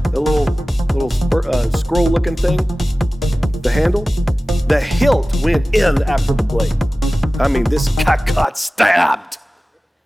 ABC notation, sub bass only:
X:1
M:4/4
L:1/16
Q:1/4=142
K:Ebdor
V:1 name="Sub bass" clef=bass
z F,,, F,,, F,,, z F,,, F,,, F,,, z F,,, F,,, F,,, z F,,, F,,, F,,, | z F,,, F,,, F,,, z F,,, F,,, F,,, z F,,, F,,, F,,, z F,,, F,,, F,,, | z F,,, F,,, F,,, z F,,, F,,, F,,, z F,,, F,,, F,,, z F,,, F,,, F,,, | z E,,, E,,, E,,, z E,,, E,,, E,,, z E,,, E,,, E,,, z E,,, E,,, E,,, |
z E,,, E,,, E,,, z E,,, E,,, E,,, z E,,, E,,, E,,, z E,,, E,,, E,,, |]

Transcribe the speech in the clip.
The little, little uh, scroll looking thing, the handle. The hilt went in after the blade. I mean, this guy got stabbed